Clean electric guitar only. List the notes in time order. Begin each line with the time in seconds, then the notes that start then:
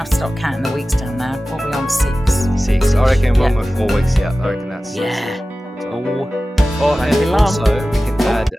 Already playing: F#3 A3 D4 F#4
0.12 E3 C#4
0.39 E3
0.66 A3
0.93 E3
1.19 A3
1.46 C#4
1.74 E3
2.01 A3
2.27 F#3 C#4
2.54 F#3
2.82 A#3
3.09 F#3
3.35 A#3
3.63 C#4
3.90 F#3
4.16 F#3
4.43 F#3 D4
4.70 F#3
4.97 B3
5.23 F#3
5.50 B3
5.77 D4
6.04 F#3
6.31 B3
6.58 E3
6.85 A3
7.12 E3
7.40 A3
7.66 D4
7.93 A3
8.20 D4
8.47 F#3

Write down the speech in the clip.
have to start counting the weeks down now. What are we on six? Six. I reckon yeah. when we're four weeks out, I reckon that's yeah. That's oh, oh, and also we can oh. add.